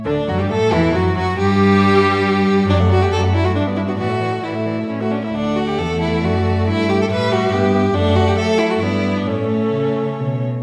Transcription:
<<
  \new Staff \with { instrumentName = "Violin" } { \time 3/4 \key d \major \tempo 4 = 136 d'8 fis'16 g'16 a'8 e'8 fis'8 fis'8 | g'2. | d''16 fis''16 d''16 fis''16 d''16 fis''16 d''16 fis''16 e''16 d''16 e''16 d''16 | d''16 e''16 d''16 e''16 d''16 e''16 d''16 e''16 cis''16 e''16 cis''16 e''16 |
fis''2 d''4 | e''2. | fis''4 e''4 d''4 | cis''2~ cis''8 r8 | }
  \new Staff \with { instrumentName = "Violin" } { \time 3/4 \key d \major d'8 fis'16 g'16 a'8 e'8 fis'8 fis'8 | g'2. | d'8 fis'16 g'16 a'8 e'16 fis'16 d'8 e'16 fis'16 | fis'4 e'4 r16 fis'16 d'16 e'16 |
d'8 fis'16 g'16 a'8 e'8 fis'4 | e'8 g'16 a'16 b'8 fis'8 g'4 | d'8 fis'16 g'16 a'8 e'16 fis'16 e'8. d'16 | cis'2~ cis'8 r8 | }
  \new Staff \with { instrumentName = "Viola" } { \time 3/4 \key d \major d8 fis16 g16 a8 e8 fis8 fis8 | g2. | fis16 a16 fis16 a16 fis16 a16 fis16 a16 d'16 b16 d'16 b16 | e16 a16 e16 a16 e16 a16 e16 a16 cis'16 a16 cis'16 a16 |
a2.~ | a4 g4 b8 b8 | a4 a4 b4 | a2~ a8 r8 | }
  \new Staff \with { instrumentName = "Cello" } { \clef bass \time 3/4 \key d \major d,8 fis,16 g,16 a,8 e,8 fis,8 fis,8 | g,2. | fis,4 fis,4 g,4 | a,4 a,4 a,4 |
d,4 e,4 fis,4 | g,4 a,4 g,4 | fis,4 fis4 g,4 | a,4 cis4 b,4 | }
>>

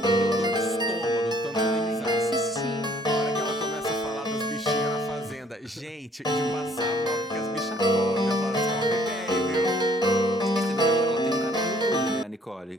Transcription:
<<
  \new Staff \with { instrumentName = "Harpsichord" } { \time 6/8 \key d \minor \tempo 4. = 79 bes'8 d''16 f''16 g''8 bes''4 a''8 | g''4 f''8 e''4 cis''8 | f'8 g'16 a'16 g'8 a'4 cis''8 | d''4. r4. |
a'4 bes'8 c''4 d''8 | e''4 d''8 c''16 a'16 bes'8 a'8 | a'8 bes'16 c''16 bes'8 c''4 d''8 | e''4 d''8 c''8 bes'16 g'16 a'8 | }
  \new Staff \with { instrumentName = "Harpsichord" } { \clef bass \time 6/8 \key d \minor << { bes2. | a2. | a4. a4. | r2. |
c'2. | bes4. a4. | c'4. bes4. | bes4. a4. | } \\ { g,4 a,4 bes,4 | a,4 bes,4 cis4 | d8. d'8. a,8. a8. | <d a d'>4. r4. |
d4 bes,4 a,4 | g,8. g8. d8. f8. | fis,8. fis8. g,8. g8. | e8. c8. f8. c8. | } >> }
>>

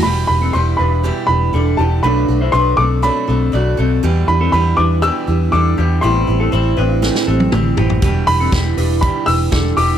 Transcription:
<<
  \new Staff \with { instrumentName = "Upright piano" } { \time 4/4 \key e \minor \tempo 4 = 120 b''8 b''8 c'''8 b''4 b''4 a''8 | b''4 c'''8 d'''8 b''4. r8 | r8 b''8 b''8 d'''8 e'''4 d'''4 | c'''2 r2 |
r8 b''4. b''8 e'''4 d'''8 | }
  \new Staff \with { instrumentName = "Clean electric guitar" } { \time 4/4 \key e \minor <b g'>8. <c' a'>16 <b g'>8 <d' b'>8 <b g'>4 <d' a'>8 <b g'>8 | <d' b'>8. <e' c''>16 <d' b'>8 <c' a'>4 <c' a'>8 <fis' d''>8 <c' a'>8 | <b g'>8. <c' a'>16 <b g'>8 <d' b'>8 <b g'>4 <d' a'>8 <b g'>8 | <b e'>8. <c' a'>16 <e' c''>8 <d' b'>4 <c' a'>8 <c' g'>8 <b g'>8 |
<b g'>8. <c' a'>16 <b g'>8 <d' b'>8 <b g'>4 <d' a'>8 <b g'>8 | }
  \new Staff \with { instrumentName = "Steel-string acoustic guitar" } { \time 4/4 \key e \minor <e, b, e g d' e'>8 <e g d' e'>8 <e g d' e'>8 <e g d' e'>8 <e, b, e g d' e'>8 <e g d' e'>8 <e g d' e'>8 <e g d' e'>8 | <b, fis a d' fis'>8 <a d' fis'>8 <fis a d' fis'>8 <a d' fis'>8 <b, fis a d' fis'>8 <a d' fis'>8 <fis a d' fis'>8 <a d' fis'>8 | <e, b, e g d' e'>8 <e g d' e'>8 <e g d' e'>8 <e g d' e'>8 <e, b, e g d' e'>8 <e g d' e'>8 <e g d' e'>8 <e g d' e'>8 | <a, e g c' e'>8 <g c' e'>8 <e g c' e'>8 <g c' e'>8 <a, e g c' e'>8 <g c' e'>8 <e g c' e'>8 <g c' e'>8 |
<e, b, e g d' e'>8 <e g d' e'>8 <e g d' e'>8 <e g d' e'>8 <e, b, e g d' e'>8 <e g d' e'>8 <e g d' e'>8 <e g d' e'>8 | }
  \new Staff \with { instrumentName = "Fingered electric bass" } { \clef bass \time 4/4 \key e \minor e,,8 e,,8 e,,8 e,,8. r16 e,,8 e,,8 e,,8 | b,,8 b,,8 b,,8 b,,8. r16 b,,8 b,,8 b,,8 | e,8 e,8 e,8 e,8. r16 e,8 e,8 e,8 | a,,8 a,,8 a,,8 a,,8. r16 a,,8 a,,8 a,,8 |
e,,8 e,,8 e,,8 e,,8. r16 e,,8 e,,8 e,,8 | }
  \new DrumStaff \with { instrumentName = "Drums" } \drummode { \time 4/4 r4 r4 r4 r4 | r4 r4 r4 r4 | r4 r4 r4 r4 | r4 r4 sn16 sn8 tommh16 toml8 tomfh16 tomfh16 |
<hh bd>8 hho8 <hh bd sn>8 hho8 <hh bd>8 hho8 <hh bd sn>8 hho8 | }
>>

